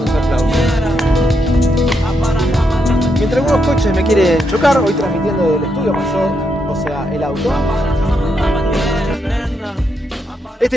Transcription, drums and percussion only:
0.07 kick, open hi-hat, shaker
0.23 open hi-hat, shaker
0.38 shaker
0.53 open hi-hat, shaker
0.68 kick, open hi-hat, shaker
0.85 shaker
0.99 finger snap, shaker
1.15 open hi-hat, shaker
1.30 kick, open hi-hat, shaker
1.46 open hi-hat, shaker
1.62 shaker
1.77 open hi-hat, shaker
1.92 finger snap, kick, open hi-hat, shaker
2.08 open hi-hat, shaker
2.24 shaker
2.39 open hi-hat, shaker
2.54 kick, open hi-hat, shaker
2.70 open hi-hat, shaker
2.86 shaker
3.01 open hi-hat, shaker
3.16 kick, open hi-hat, shaker
3.32 open hi-hat, shaker
3.48 shaker
3.63 open hi-hat, shaker
3.78 kick, open hi-hat, shaker
3.94 open hi-hat, shaker
4.10 shaker
4.25 open hi-hat, shaker
4.40 finger snap, kick, open hi-hat, shaker
4.56 open hi-hat, shaker
4.71 shaker
4.87 open hi-hat, shaker
5.19 shaker
5.33 shaker
5.50 shaker
5.64 shaker
5.80 shaker
5.94 finger snap, shaker
6.11 shaker
6.26 shaker
6.42 shaker
6.57 shaker
6.73 shaker
6.87 finger snap, shaker
7.04 shaker
7.19 shaker
7.35 shaker
7.50 shaker
7.66 shaker
7.80 shaker
7.97 shaker
8.12 shaker
8.28 shaker
8.42 shaker
8.58 shaker
8.73 shaker
8.89 shaker
9.04 shaker

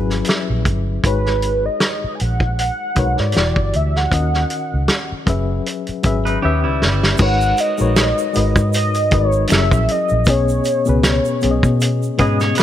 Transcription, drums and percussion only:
0.10 snare, closed hi-hat
0.25 closed hi-hat
0.29 snare
0.65 kick, closed hi-hat
1.04 kick, closed hi-hat
1.26 snare
1.42 closed hi-hat
1.80 snare, closed hi-hat
2.20 closed hi-hat
2.40 kick
2.59 closed hi-hat
2.96 kick, closed hi-hat
3.17 snare
3.32 closed hi-hat
3.37 snare
3.56 kick
3.73 closed hi-hat
3.96 snare
4.11 kick, closed hi-hat
4.34 snare
4.50 closed hi-hat
4.88 snare, closed hi-hat
5.27 kick, closed hi-hat
5.66 closed hi-hat
5.87 closed hi-hat
6.03 kick, closed hi-hat
6.26 closed hi-hat
6.82 snare
7.03 snare
7.17 kick, crash, shaker
7.41 shaker
7.57 closed hi-hat, shaker
7.78 shaker
7.96 finger snap, snare, closed hi-hat, shaker
8.18 shaker
8.34 closed hi-hat, shaker
8.56 kick, shaker
8.73 closed hi-hat, shaker
8.94 closed hi-hat, shaker
9.11 kick, closed hi-hat
9.32 shaker
9.47 finger snap, closed hi-hat, shaker
9.52 snare
9.71 kick, shaker
9.88 closed hi-hat
10.09 shaker
10.25 kick, closed hi-hat, shaker
10.48 shaker
10.64 closed hi-hat, shaker
10.85 shaker
11.03 finger snap, snare, closed hi-hat, shaker
11.25 shaker
11.41 closed hi-hat, shaker
11.63 kick, shaker
11.81 closed hi-hat, shaker
12.03 shaker
12.18 kick, closed hi-hat
12.40 snare, shaker
12.55 finger snap, closed hi-hat, shaker
12.60 snare

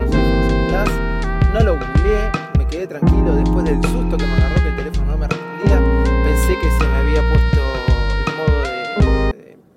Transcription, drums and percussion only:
0.12 closed hi-hat
0.49 closed hi-hat
0.69 closed hi-hat
0.86 cross-stick, closed hi-hat
1.22 closed hi-hat
1.42 kick, closed hi-hat
1.60 kick, closed hi-hat
1.81 cross-stick
1.95 kick, closed hi-hat
2.34 cross-stick, closed hi-hat
2.55 kick
2.72 closed hi-hat
3.07 kick, closed hi-hat
3.46 closed hi-hat
3.66 closed hi-hat
3.83 cross-stick, closed hi-hat
4.19 closed hi-hat
4.38 kick, closed hi-hat
4.56 kick, closed hi-hat
4.78 cross-stick
4.94 closed hi-hat
5.31 cross-stick, closed hi-hat
5.66 kick, closed hi-hat
6.05 closed hi-hat
6.43 closed hi-hat
6.63 closed hi-hat
6.80 cross-stick, closed hi-hat
7.16 closed hi-hat
7.35 kick, closed hi-hat
7.53 kick, closed hi-hat
7.75 cross-stick
7.88 kick, closed hi-hat
8.10 closed hi-hat
8.27 cross-stick, closed hi-hat
8.48 kick
8.65 closed hi-hat
8.85 closed hi-hat
9.00 kick, closed hi-hat

